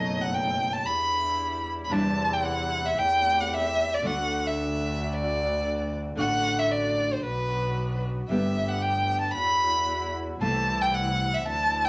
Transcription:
0.00 0.81 F#1 medium
0.00 0.84 B2 medium
0.00 0.85 F#3 medium
0.00 0.81 A3 medium
0.00 0.85 A3 medium
0.00 0.81 B3 medium
0.00 0.81 D#4 medium
0.00 0.85 D#4 medium
0.00 0.23 D#5 medium
0.21 0.36 F#5 medium
0.34 0.75 G5 medium
0.73 0.87 A5 medium
0.85 1.86 E2 medium
0.85 1.86 G3 medium
0.85 1.86 D4 medium
0.85 1.86 E4 medium
0.85 1.65 B5 medium
1.85 1.94 B5 medium
1.89 2.91 E2 medium
1.89 2.95 C3 medium
1.89 2.95 E3 medium
1.89 2.96 G3 medium
1.89 2.91 C4 medium
1.89 2.91 D4 medium
1.89 2.96 D4 medium
1.89 2.91 E4 medium
1.89 2.96 E4 medium
1.89 2.35 A5 loud
2.33 2.47 G5 medium
2.45 2.88 F#5 medium
2.86 3.00 E5 medium
2.97 3.98 E2 medium
2.97 3.98 A3 medium
2.97 3.98 C4 medium
2.97 3.98 G4 medium
2.97 3.42 G5 loud
3.40 3.55 F#5 medium
3.54 3.95 E5 medium
3.94 4.08 D5 medium
4.02 6.07 D2 medium
4.02 6.14 D3 medium
4.02 6.07 A3 medium
4.02 6.15 A3 medium
4.02 6.07 D4 medium
4.02 6.17 D4 medium
4.02 6.07 F#4 medium
4.02 6.17 F#4 medium
4.07 4.49 F#5 medium
4.47 5.16 E5 medium
5.14 5.93 D5 medium
6.15 7.19 A1 medium
6.15 7.22 D3 medium
6.15 7.22 A3 medium
6.15 7.19 A3 medium
6.15 7.23 D4 medium
6.15 7.19 D4 medium
6.15 7.19 F#4 medium
6.15 7.23 F#4 medium
6.15 6.60 F#5 medium
6.59 6.73 E5 medium
6.72 7.14 D5 medium
7.13 7.25 C5 medium
7.23 8.25 B1 medium
7.23 8.25 B3 medium
7.23 8.25 D4 medium
7.23 8.25 F#4 medium
7.23 8.00 B4 medium
8.29 9.30 G1 medium
8.29 9.34 D3 medium
8.29 9.35 G3 medium
8.29 9.30 A3 medium
8.29 9.30 B3 medium
8.29 9.36 B3 medium
8.29 9.31 G4 medium
8.29 9.36 G4 medium
8.29 8.70 E5 medium
8.69 8.83 F#5 medium
8.82 9.20 G5 medium
9.21 9.33 A5 medium
9.33 10.36 E2 medium
9.33 10.36 G3 medium
9.33 10.36 E4 medium
9.33 10.36 F#4 medium
9.33 10.10 B5 medium
10.40 11.41 C2 medium
10.40 11.44 C3 medium
10.40 11.89 E3 medium
10.40 11.40 A3 medium
10.40 11.45 A3 medium
10.40 11.41 C4 medium
10.40 11.46 C4 medium
10.40 11.41 E4 medium
10.40 11.89 E4 medium
10.40 10.83 A5 medium
10.82 10.96 G5 medium
10.95 11.36 F#5 medium
11.34 11.47 E5 medium
11.46 11.89 D2 medium
11.46 11.89 F#3 medium
11.46 11.89 D4 medium
11.46 11.89 E4 medium
11.46 11.86 A5 medium
11.85 11.89 G5 medium

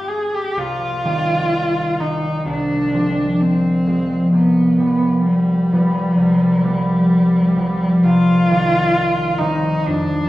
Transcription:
0.00 0.44 G2 soft
0.00 0.45 D3 soft
0.00 0.46 G3 soft
0.00 0.47 D4 soft
0.08 0.36 G#4 soft
0.34 0.59 G4 soft
0.57 2.45 C2 soft
0.57 2.02 F4 medium
1.05 1.98 D#3 soft
1.05 1.98 G3 soft
1.05 1.99 C4 soft
1.99 2.50 D#3 soft
1.99 2.50 G3 soft
1.99 2.93 C4 soft
1.99 2.46 D#4 soft
2.46 4.31 C2 soft
2.46 3.43 D4 soft
2.94 3.85 F3 soft
2.94 3.86 G#3 soft
2.94 3.86 C4 soft
3.41 4.33 C4 soft
3.87 4.78 F3 soft
3.87 4.37 G#3 soft
3.87 4.37 C4 soft
4.32 6.16 C2 soft
4.32 5.25 B3 soft
4.79 5.71 F3 soft
4.79 5.72 G3 soft
4.79 5.72 B3 soft
5.26 8.05 G3 medium
5.73 6.62 F3 soft
5.73 6.62 G3 soft
5.73 6.63 B3 soft
6.17 8.03 C2 soft
6.63 7.55 F3 soft
6.63 7.56 G3 soft
6.63 7.56 B3 soft
7.56 8.08 F3 soft
7.56 8.49 G3 soft
7.56 8.08 B3 soft
8.04 9.90 C2 soft
8.04 9.40 F4 medium
8.50 9.39 D#3 soft
8.50 9.40 G3 soft
8.50 9.40 C4 soft
9.39 9.90 D#3 soft
9.39 9.91 G3 soft
9.39 9.91 C4 soft
9.39 9.88 D#4 soft
9.86 10.29 F2 soft
9.86 10.29 D4 medium

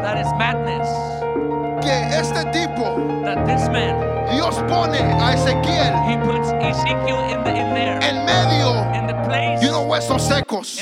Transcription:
0.00 0.13 D#1 medium
0.00 0.12 D#2 medium
0.00 0.12 A#2 medium
0.00 0.12 A#3 medium
0.00 0.13 A#4 medium
0.00 0.13 D#5 medium
0.00 0.13 G5 medium
0.13 1.73 D2 medium
0.13 0.34 F5 medium
0.26 0.48 A#5 medium
0.40 0.84 A#3 medium
0.40 0.62 F5 medium
0.53 0.75 A#4 medium
0.66 0.88 A#5 medium
0.79 1.02 F5 medium
0.95 1.17 A#5 medium
1.09 1.30 F5 medium
1.22 1.44 A#4 medium
1.36 1.57 D3 medium
1.51 1.72 A#5 medium
1.63 1.76 F5 medium
1.77 3.34 D2 medium
1.77 1.99 F5 medium
1.89 2.11 G#5 loud
2.03 2.47 A#3 medium
2.03 2.25 F5 medium
2.17 2.39 A#4 medium
2.31 2.52 G#5 medium
2.46 2.66 F5 medium
2.59 2.79 G#5 medium
2.72 2.92 F5 medium
2.85 3.06 A#4 medium
2.97 3.18 D3 medium
3.09 3.31 G#5 medium
3.23 3.37 F5 medium
3.36 4.94 D#1 medium
3.36 4.94 D#2 medium
3.36 3.58 D#5 medium
3.48 3.71 G5 loud
3.62 4.05 A#3 medium
3.62 3.84 D#5 medium
3.76 3.97 A#4 medium
3.88 4.10 G5 medium
4.02 4.24 D#5 medium
4.17 4.38 G5 medium
4.29 4.51 D#5 medium
4.43 4.65 A#4 medium
4.56 4.79 A#2 medium
4.71 4.93 G5 medium
4.84 4.98 D#5 medium
4.98 5.77 D#1 medium
4.98 5.78 D#2 medium
4.98 5.21 F5 medium
5.12 5.34 A5 loud
5.27 5.70 C4 medium
5.27 5.48 F5 medium
5.40 5.61 C5 medium
5.52 5.74 A5 medium
5.68 5.79 F5 medium
5.80 6.59 D2 loud
5.80 6.01 F5 medium
5.94 6.15 A#5 loud
6.07 6.51 A#3 medium
6.07 6.28 F5 medium
6.21 6.43 A#4 medium
6.34 6.56 A#5 medium
6.48 6.62 F5 medium
6.63 7.43 C2 medium
6.63 6.85 D#5 medium
6.78 6.99 A#5 loud
6.89 7.35 C4 medium
6.89 7.12 D#5 medium
7.04 7.26 C5 medium
7.16 7.39 A#5 medium
7.31 7.45 D#5 medium
7.45 8.27 G#2 loud
7.45 7.67 F5 medium
7.59 7.81 G#5 loud
7.71 8.17 C4 medium
7.71 7.94 F5 medium
7.86 8.09 C5 medium
8.01 8.24 G#5 medium
8.16 8.30 F5 medium
8.29 9.15 A#1 medium
8.29 9.16 A#2 medium
8.29 8.53 D#5 medium
8.44 8.67 G5 loud
8.59 9.06 A#3 medium
8.59 8.83 D#5 medium
8.73 8.97 A#4 medium
8.89 9.12 G5 medium
9.04 9.18 D#5 medium
9.17 10.08 A#2 medium
9.17 9.42 D5 medium
9.32 9.57 F5 medium
9.46 9.97 A#3 medium
9.46 9.72 D5 medium
9.63 9.89 A#4 medium
9.77 10.04 F5 medium
9.94 10.11 D5 medium
10.09 10.43 D#1 medium
10.09 10.43 D#2 medium
10.09 10.37 D#5 medium
10.26 10.43 G5 medium

